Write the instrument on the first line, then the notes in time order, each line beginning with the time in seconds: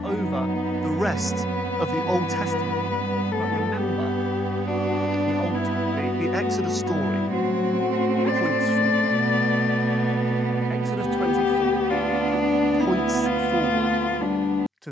cello
0.06 F#2 F#3 B3 D#4
0.55 B3
1.03 A3 B4
1.50 F#3
1.95 G2 E3
2.87 G3
3.31 A3 A4
3.77 B3 G4
4.67 D4 F#4
5.12 D4
5.55 B3 E4
6.00 F#4
6.44 A3
6.86 G3 E4
7.32 A2 F#3 C4 F#4
7.80 A3
8.28 D5
9.20 B2 B3
10.99 D2 B3 G4
11.90 D4 F4
12.34 D4
12.80 B3 E4
13.26 F4
13.72 A3
14.21 G3 D4